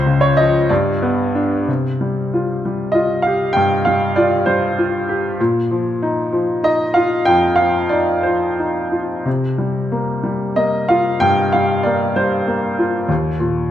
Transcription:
grand piano
Already playing: C#2 C5
0.06 C#3
0.21 C#5
0.37 F3 D#5
0.69 G2 D5
1.02 B3
1.35 D4
1.68 C3
2.01 G3
2.34 F4
2.65 G3
2.92 F4 D#5
3.22 G4 F5
3.53 G2 G5
3.85 G3 F5
4.16 F4 D5
4.46 G3 C5
4.78 F4
5.09 G4
5.40 A#2
5.71 F3
6.02 D#4
6.33 F3
6.63 D#4 D#5
6.94 F4 F5
7.25 F2 G5
7.56 F3 F5
7.89 D#4 D5
8.23 F3 C5
8.59 D#4
8.92 F4
9.25 C3
9.58 G3
9.92 A#3
10.23 G3
10.56 A#3 D#5
10.89 F4 F5
11.20 G2 G5
11.52 G3 F5
11.83 A#3 D5
12.16 G3 C5
12.47 A#3
12.79 F4
13.08 D#2
13.40 A#2

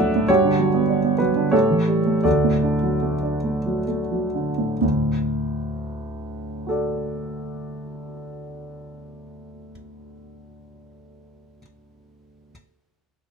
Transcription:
grand piano
Already playing: D2 A2 A3 D4 F#4 A4 D5 E5 F#5
0.00 F#3
0.16 A2
0.28 G2 F#4 G4 C#5
0.44 D3
0.59 F#3
0.74 B3
0.88 D4
1.04 B3
1.18 F#3 B4
1.36 D3
1.51 A2 G4 A4 C#5
1.70 E3
1.87 G3
2.06 A3
2.24 D2 F#4 A4 D5
2.44 A2
2.63 D3
2.83 F#3
3.02 A3
3.23 D4
3.44 A3
3.66 F#3
3.88 A3
4.12 F#3
4.35 D3
4.58 A2
4.81 D2 A2
6.67 F#4 A4
6.71 D5

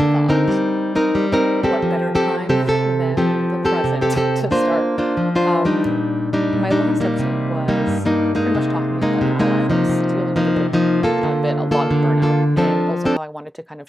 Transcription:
nylon-string guitar
Already playing: D3
0.00 A#3 D4 A4
0.29 C4 D#4 A#4
0.48 G3
0.95 C4 D#4 A#4
1.15 G3
1.32 C4 D#4 A#4
1.63 C4 G4 A4
1.82 F3
2.15 C4 G4 A4
2.49 C3 C4 G4 A4
2.67 C4 G4 A4
3.17 F3 C4 G4 A4
3.65 C4 G4 A4
3.84 C3
4.01 C4 G4 A4
4.16 C4 G4 A4
4.51 A#3 D4 F4 C5
4.98 D4 F4 C5
5.17 F3
5.35 D4 F4 C5
5.65 G3 D4 D#4
5.85 A#2
6.33 G3 D4 D#4
6.53 A#2
6.70 G3 D4 D#4
7.00 G3 A#3 D#4
7.19 C3
7.68 G3 A#3 D#4
7.87 G2
8.05 G3 A#3 D#4
8.35 G#3 A#3 D#4
8.55 C3
9.02 G#3 A#3 D#4
9.21 C3
9.39 G#3 A#3 D#4
9.70 F3 A#3 D#4
9.89 C3
10.36 F3 A#3 D#4
10.56 C3
10.73 F3 A#3 D#4
11.03 A#3 F4 A4
11.23 D3
11.71 A#3 F4 A4
11.91 D3
12.22 A#3 F4 A4
12.57 F3 C4 D4 A4
13.05 C4 D4 A4

